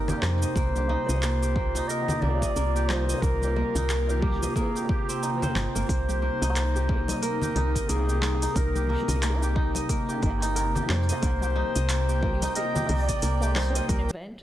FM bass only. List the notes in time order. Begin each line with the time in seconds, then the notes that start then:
Already playing: G1
0.22 F2
0.56 C2
1.09 C2
2.22 C2
2.56 C2
3.22 C2
3.75 C2
5.55 G1
5.75 G1
5.89 C2
6.42 C2
7.56 C2
7.89 C2
8.56 C2
9.08 C2
10.23 G1
10.89 F2
11.23 C2
11.76 C2
12.89 C2
13.22 C2
13.89 C2